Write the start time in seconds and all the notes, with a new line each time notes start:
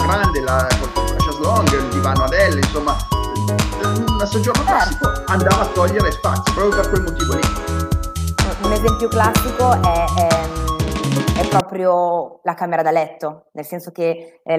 Already playing: C#4 E4 G#4 B4 C#5
0.00 E2 B5, open hi-hat, shaker
0.12 closed hi-hat, shaker
0.24 E1 C#6, kick, shaker
0.35 closed hi-hat, shaker
0.48 E2, open hi-hat, shaker
0.59 closed hi-hat, shaker
0.71 E1, kick, snare, clap, shaker
0.84 closed hi-hat, shaker
0.96 F#1 C#4 E4 F#4 A#4 C#5 B5, open hi-hat, shaker
1.08 closed hi-hat, shaker
1.20 C#6, kick, shaker
1.32 closed hi-hat, shaker
1.44 F#2, open hi-hat, shaker
1.56 C#4 E4 F#4 A#4 E5, closed hi-hat, shaker
1.68 F#1 D#6, kick, snare, clap, shaker
1.80 C#4 E4 F#4 A#4 C#5, closed hi-hat, shaker
1.92 F#2, open hi-hat, shaker
2.04 closed hi-hat, shaker
2.16 F#1 C#6, kick, shaker
2.28 closed hi-hat, shaker
2.40 F#2, open hi-hat, shaker
2.52 closed hi-hat, shaker
2.63 F#1, kick, snare, clap, shaker
2.76 closed hi-hat, shaker
2.88 F#1 C#6, open hi-hat, shaker
3.00 closed hi-hat, shaker
3.12 G#1 D#4 F#4 G#4 B4 D#5 B5, kick, shaker
3.24 closed hi-hat, shaker
3.36 G#2, open hi-hat, shaker
3.48 D#4 F#4 G#4 B4 D#5, closed hi-hat, shaker
3.59 G#1, kick, snare, clap, shaker
3.72 D#4 F#4 G#4 B4 D#5, closed hi-hat, shaker
3.84 G#2 D#6, open hi-hat, shaker
3.96 closed hi-hat, shaker
4.08 G#1 B5, kick, shaker
4.20 closed hi-hat, shaker
4.32 G#2, open hi-hat, shaker
4.44 closed hi-hat, shaker
4.55 G#1, kick, snare, clap, shaker
4.68 closed hi-hat, shaker
4.80 E1 F#6, open hi-hat, shaker
4.92 closed hi-hat, shaker
5.04 F#1 C#4 F#4 G#4 A4 C#5 D#6, kick, shaker
5.16 closed hi-hat, shaker
5.28 F#2, open hi-hat, shaker
5.40 C#4 F#4 G#4 A4 C#5, closed hi-hat, shaker
5.51 F#1 C#6, kick, snare, clap, shaker
5.64 C#4 F#4 G#4 A4 C#5, closed hi-hat, shaker
5.75 F#2, open hi-hat, shaker
5.88 closed hi-hat, shaker
6.00 F#1 C#6, kick, shaker
6.12 closed hi-hat, shaker
6.24 F#2, open hi-hat, shaker
6.36 closed hi-hat, shaker
6.47 F#1 C#6, kick, snare, clap, shaker
6.60 closed hi-hat, shaker
6.72 E1 C#4 E4 G#4 B4 C#5 F#6, open hi-hat, shaker
6.84 closed hi-hat, shaker
6.96 kick, shaker
7.08 closed hi-hat, shaker
7.20 E2 E6, open hi-hat, shaker
7.32 C#4 E4 G#4 B4 C#5, closed hi-hat, shaker
7.43 E1, kick, snare, clap, shaker
7.56 C#4 E4 G#4 B4 C#5, closed hi-hat, shaker
7.67 E2, open hi-hat, shaker
7.80 closed hi-hat, shaker
7.92 E1, kick, shaker
8.03 closed hi-hat, shaker
8.16 E2, open hi-hat, shaker
8.27 closed hi-hat, shaker
8.39 E1, kick, snare, clap, shaker
8.52 closed hi-hat, shaker
8.64 F#1 C#4 E4 F#4 A#4 C#5 C#6, open hi-hat, shaker
8.76 closed hi-hat, shaker
8.88 D#6, kick, shaker
9.00 closed hi-hat, shaker
9.12 F#2, open hi-hat, shaker
9.23 C#4 E4 F#4 A#4 C#5, closed hi-hat, shaker
9.36 F#1 E6, kick, snare, clap, shaker
9.48 C#4 E4 F#4 A#4 C#5, closed hi-hat, shaker
9.60 F#2, open hi-hat, shaker
9.72 closed hi-hat, shaker
9.84 F#1 C#6, kick, shaker
9.96 closed hi-hat, shaker
10.08 F#2, open hi-hat, shaker
10.20 closed hi-hat, shaker
10.31 C#2 D#6, kick, snare, clap, shaker
10.44 closed hi-hat, shaker
10.56 B1, open hi-hat, shaker
10.68 C#6, closed hi-hat, shaker
10.79 C#2 C#4 D#4 E4 G#4 C#5, kick, snare, shaker
10.88 snare, closed hi-hat, shaker
10.96 snare
11.04 C#3, snare, open hi-hat, shaker
11.12 C#4 D#4, snare
11.16 E4 G#4 C#5, snare, closed hi-hat, shaker
11.28 C#2, kick, snare, shaker
11.36 C#4, snare
11.40 D#4 E4 G#4 C#5, snare, closed hi-hat, shaker
11.52 C#3, snare, open hi-hat, shaker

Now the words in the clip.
grande la, con, con, la chaise il divano ad L, insomma, la, un soggiorno certo. classico andava a togliere spazi proprio per quel motivo lì. Un esempio classico è, è, è, proprio la camera da letto, nel senso che eh,